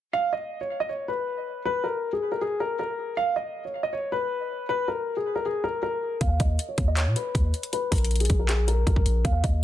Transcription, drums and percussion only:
6.21 kick, closed hi-hat
6.40 kick, closed hi-hat
6.59 closed hi-hat
6.78 kick, closed hi-hat
6.97 clap, closed hi-hat
7.16 closed hi-hat
7.35 kick, closed hi-hat
7.54 closed hi-hat
7.63 closed hi-hat
7.73 closed hi-hat
7.92 kick, closed hi-hat, open hi-hat
7.98 closed hi-hat
8.04 closed hi-hat
8.11 closed hi-hat
8.16 closed hi-hat
8.20 closed hi-hat
8.25 closed hi-hat
8.30 kick, closed hi-hat
8.49 clap, closed hi-hat
8.68 closed hi-hat
8.87 kick, closed hi-hat
8.96 kick
9.06 closed hi-hat
9.25 kick, closed hi-hat
9.44 kick, closed hi-hat

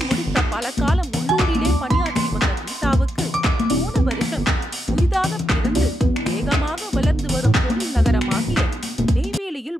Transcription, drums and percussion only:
0.01 finger snap, closed hi-hat
0.11 finger snap, open hi-hat, high conga, low conga
0.37 kick, clap, closed hi-hat
0.52 closed hi-hat
0.62 open hi-hat
0.77 closed hi-hat, high conga
0.88 kick, closed hi-hat
1.03 closed hi-hat
1.13 open hi-hat, low conga
1.29 closed hi-hat, low conga
1.39 kick, clap, closed hi-hat
1.55 closed hi-hat, high conga
1.65 open hi-hat
1.90 kick, closed hi-hat
2.06 finger snap, closed hi-hat
2.15 finger snap, open hi-hat, high conga, low conga
2.42 kick, clap, closed hi-hat
2.57 closed hi-hat
2.67 open hi-hat
2.83 closed hi-hat, high conga
2.93 kick, closed hi-hat
3.08 closed hi-hat
3.18 open hi-hat, low conga
3.34 closed hi-hat, low conga
3.44 kick, clap, closed hi-hat
3.59 closed hi-hat, high conga
3.70 open hi-hat
3.95 kick, closed hi-hat
4.11 finger snap, closed hi-hat
4.21 finger snap, open hi-hat, high conga, low conga
4.47 kick, clap, closed hi-hat
4.62 closed hi-hat
4.72 open hi-hat
4.88 closed hi-hat, high conga
4.98 kick, closed hi-hat
5.14 closed hi-hat
5.24 open hi-hat, low conga
5.39 closed hi-hat, low conga
5.49 kick, clap, closed hi-hat
5.64 closed hi-hat, high conga
5.75 open hi-hat
6.01 kick, closed hi-hat
6.16 finger snap, closed hi-hat
6.26 finger snap, open hi-hat, high conga, low conga
6.52 kick, clap, closed hi-hat
6.67 closed hi-hat
6.78 open hi-hat
6.93 closed hi-hat, high conga
7.03 kick, closed hi-hat
7.19 closed hi-hat
7.29 open hi-hat, low conga
7.44 closed hi-hat, low conga
7.54 kick, clap, closed hi-hat
7.69 closed hi-hat, high conga
7.80 open hi-hat
8.06 kick, closed hi-hat
8.21 finger snap, closed hi-hat
8.31 finger snap, open hi-hat, high conga, low conga
8.57 kick, clap, closed hi-hat
8.72 closed hi-hat
8.83 open hi-hat, muted conga
8.98 closed hi-hat, high conga
9.08 kick, closed hi-hat
9.24 closed hi-hat, muted conga
9.33 open hi-hat, muted conga, low conga

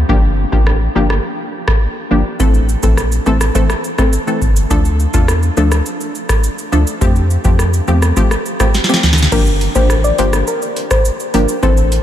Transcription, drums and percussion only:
0.09 kick
0.52 kick
0.67 cross-stick
1.10 cross-stick
1.68 kick, cross-stick
2.40 kick, shaker
2.54 shaker
2.69 shaker
2.83 kick, shaker
2.97 cross-stick, shaker
3.12 shaker
3.26 shaker
3.41 cross-stick, shaker
3.55 kick, shaker
3.70 cross-stick, shaker
3.84 shaker
3.98 kick, cross-stick, shaker
4.13 shaker
4.28 shaker
4.42 kick, shaker
4.56 shaker
4.71 kick, shaker
4.85 shaker
5.00 shaker
5.14 kick, shaker
5.28 cross-stick, shaker
5.43 shaker
5.57 shaker
5.72 cross-stick, shaker
5.86 shaker
6.01 shaker
6.15 shaker
6.29 kick, cross-stick, shaker
6.44 shaker
6.58 shaker
6.73 shaker
6.87 shaker
7.01 kick, shaker
7.16 shaker
7.30 shaker
7.44 kick, shaker
7.59 cross-stick, shaker
7.73 shaker
7.88 shaker
8.02 cross-stick, shaker
8.17 kick, shaker
8.31 cross-stick, shaker
8.46 shaker
8.60 kick, cross-stick, shaker
8.74 snare, shaker
8.84 snare
8.89 shaker
8.94 snare
9.03 snare, shaker
9.13 snare
9.18 shaker
9.23 snare
9.32 kick, crash, shaker
9.46 shaker
9.61 closed hi-hat, shaker
9.75 kick, shaker
9.90 cross-stick, shaker
10.04 shaker
10.18 closed hi-hat, shaker
10.33 cross-stick, shaker
10.47 shaker
10.62 shaker
10.76 closed hi-hat, shaker
10.91 kick, cross-stick, shaker
11.05 shaker
11.20 shaker
11.34 closed hi-hat, shaker
11.48 shaker
11.63 kick, shaker
11.77 shaker
11.92 closed hi-hat, shaker

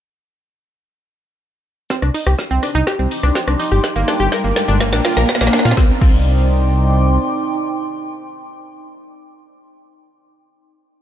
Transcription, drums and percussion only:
1.90 kick, snare, shaker
2.02 cross-stick, shaker
2.14 open hi-hat, shaker
2.27 cross-stick, shaker
2.39 kick, snare, shaker
2.51 shaker
2.63 cross-stick, open hi-hat
2.75 shaker
2.87 kick, cross-stick, snare, shaker
2.99 shaker
3.11 open hi-hat, shaker
3.23 cross-stick, shaker
3.35 kick, snare, shaker
3.48 cross-stick, shaker
3.60 open hi-hat, shaker
3.66 shaker
3.72 shaker
3.84 kick, snare, shaker
3.96 shaker
4.08 snare, open hi-hat, shaker
4.20 shaker
4.32 kick, snare, shaker
4.44 shaker
4.56 snare, open hi-hat
4.68 shaker
4.80 kick, snare, shaker
4.93 snare, shaker
5.05 snare, open hi-hat, shaker
5.17 snare, shaker
5.29 kick, snare, shaker
5.35 snare
5.41 snare, shaker
5.47 snare
5.53 snare, open hi-hat, shaker
5.59 snare, shaker
5.65 snare, shaker
5.71 snare
5.77 kick, snare
6.01 kick, crash

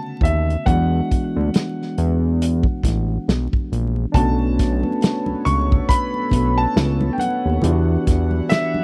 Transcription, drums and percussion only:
0.21 kick, closed hi-hat
0.50 closed hi-hat
0.67 kick, closed hi-hat
1.11 kick, closed hi-hat
1.54 snare, closed hi-hat
1.82 snare
1.98 closed hi-hat
2.42 closed hi-hat
2.63 kick
2.83 kick, snare, closed hi-hat
3.29 snare, closed hi-hat
3.53 kick
3.73 closed hi-hat
4.14 kick, closed hi-hat, muted conga, low conga
4.39 muted conga
4.59 kick, snare, closed hi-hat
4.83 high conga
5.01 snare, closed hi-hat, muted conga
5.26 muted conga, high conga
5.46 closed hi-hat, low conga
5.72 kick
5.89 kick, closed hi-hat
6.14 muted conga
6.31 kick, closed hi-hat, high conga
6.74 snare, closed hi-hat, muted conga
7.01 muted conga, high conga
7.18 closed hi-hat, high conga
7.62 closed hi-hat, muted conga, low conga
8.07 kick, snare, closed hi-hat
8.31 high conga
8.49 snare, closed hi-hat, muted conga
8.74 muted conga, high conga

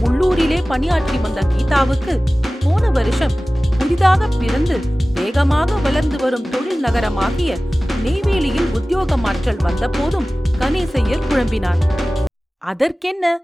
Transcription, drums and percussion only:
0.06 kick, closed hi-hat
0.23 closed hi-hat, tambourine
0.31 snare
0.40 snare, closed hi-hat
0.48 snare
0.57 kick, closed hi-hat, tambourine
0.65 snare, closed hi-hat
0.74 closed hi-hat
0.82 snare
0.91 kick, closed hi-hat, tambourine
0.99 snare
1.08 snare, closed hi-hat
1.16 kick, snare
1.25 snare, closed hi-hat, open hi-hat, tambourine
1.34 tambourine
1.42 kick, closed hi-hat
1.50 snare
1.59 closed hi-hat, tambourine
1.68 snare
1.76 snare, closed hi-hat
1.85 snare
1.93 kick, closed hi-hat, tambourine
2.02 snare, closed hi-hat
2.10 closed hi-hat
2.27 kick, closed hi-hat, open hi-hat, tambourine
2.44 snare, closed hi-hat
2.53 snare
2.61 snare, closed hi-hat, open hi-hat, tambourine
2.70 snare
2.78 kick, closed hi-hat
2.95 closed hi-hat, tambourine
3.04 snare
3.12 snare, closed hi-hat
3.21 snare
3.29 kick, closed hi-hat, tambourine
3.38 snare, closed hi-hat
3.47 closed hi-hat
3.55 snare
3.64 kick, closed hi-hat, tambourine
3.72 snare
3.81 snare, closed hi-hat
3.89 kick, snare
3.98 snare, closed hi-hat, open hi-hat, tambourine
4.06 tambourine
4.15 kick, closed hi-hat
4.23 snare
4.32 closed hi-hat, tambourine
4.41 snare
4.49 snare, closed hi-hat
4.57 snare
4.66 kick, closed hi-hat, tambourine
4.74 snare, closed hi-hat
4.83 closed hi-hat
5.00 kick, closed hi-hat, open hi-hat, tambourine
5.17 snare, closed hi-hat
5.26 snare
5.34 snare, closed hi-hat, open hi-hat, tambourine
5.43 snare
5.51 kick, closed hi-hat
5.68 snare, closed hi-hat, tambourine
5.77 snare
5.85 snare, closed hi-hat
5.94 snare, closed hi-hat
6.02 kick, snare, closed hi-hat, tambourine
6.11 snare, closed hi-hat
6.19 snare, closed hi-hat
6.28 snare
6.36 closed hi-hat, tambourine
6.45 snare
6.53 snare, closed hi-hat
6.62 snare, tambourine
6.70 snare, closed hi-hat, open hi-hat, tambourine
6.79 tambourine
6.87 kick, closed hi-hat, crash
6.96 snare
7.04 closed hi-hat, tambourine
7.21 snare, closed hi-hat
7.30 snare, tambourine
7.38 kick, closed hi-hat, tambourine
7.47 snare, closed hi-hat
7.55 closed hi-hat
7.72 kick, closed hi-hat, open hi-hat, tambourine
7.81 snare
7.90 snare, closed hi-hat
7.98 snare, tambourine
8.07 snare, closed hi-hat, open hi-hat, tambourine
8.15 snare
8.24 kick, closed hi-hat
8.32 snare
8.41 closed hi-hat, tambourine
8.49 snare
8.58 snare, closed hi-hat
8.66 snare, tambourine
8.75 kick, closed hi-hat, tambourine
8.83 closed hi-hat
8.92 closed hi-hat
9.00 snare
9.09 kick, snare, closed hi-hat, tambourine
9.17 snare
9.26 snare, closed hi-hat
9.34 snare, closed hi-hat, tambourine
9.43 snare, open hi-hat, tambourine
9.52 closed hi-hat
9.60 kick, closed hi-hat
9.69 snare
9.77 closed hi-hat, tambourine
9.94 snare, closed hi-hat
10.03 snare, tambourine
10.11 kick, closed hi-hat, tambourine
10.20 snare, closed hi-hat
10.28 closed hi-hat
10.45 kick, closed hi-hat, open hi-hat, tambourine
10.54 snare
10.62 snare, closed hi-hat
10.71 snare, tambourine
10.79 snare, closed hi-hat, open hi-hat, tambourine
10.88 snare
10.96 kick, closed hi-hat
11.05 snare
11.14 closed hi-hat, tambourine
11.22 snare
11.31 snare, closed hi-hat
11.39 snare, tambourine
11.48 kick, closed hi-hat, tambourine
11.56 closed hi-hat
11.65 closed hi-hat
11.73 snare
11.82 kick, closed hi-hat, tambourine
11.90 snare
11.99 snare, closed hi-hat
12.07 snare, tambourine
12.16 snare, closed hi-hat, open hi-hat, tambourine

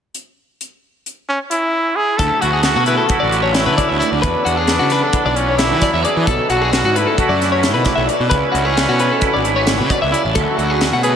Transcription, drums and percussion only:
0.15 closed hi-hat
0.61 closed hi-hat
1.06 closed hi-hat
1.51 closed hi-hat
2.19 kick, closed hi-hat
2.42 closed hi-hat
2.63 snare, closed hi-hat
2.86 closed hi-hat
3.09 kick, closed hi-hat
3.32 closed hi-hat
3.54 snare, closed hi-hat
3.78 kick, closed hi-hat
4.02 closed hi-hat
4.23 kick, closed hi-hat
4.46 closed hi-hat
4.67 snare, closed hi-hat
4.90 snare, closed hi-hat
5.13 kick, closed hi-hat
5.36 closed hi-hat
5.59 snare, closed hi-hat
5.81 kick, snare, closed hi-hat
6.05 closed hi-hat
6.27 kick, closed hi-hat
6.50 closed hi-hat
6.73 snare, closed hi-hat
6.96 closed hi-hat
7.18 kick, closed hi-hat
7.42 snare, closed hi-hat
7.63 snare, closed hi-hat
7.85 kick, snare, closed hi-hat
8.09 closed hi-hat
8.31 kick, closed hi-hat
8.55 closed hi-hat
8.77 snare, closed hi-hat
8.99 closed hi-hat
9.21 kick, closed hi-hat
9.45 closed hi-hat
9.67 snare, closed hi-hat
9.90 kick, closed hi-hat
10.14 closed hi-hat
10.35 kick, closed hi-hat
10.59 closed hi-hat
10.81 snare, closed hi-hat
11.03 closed hi-hat

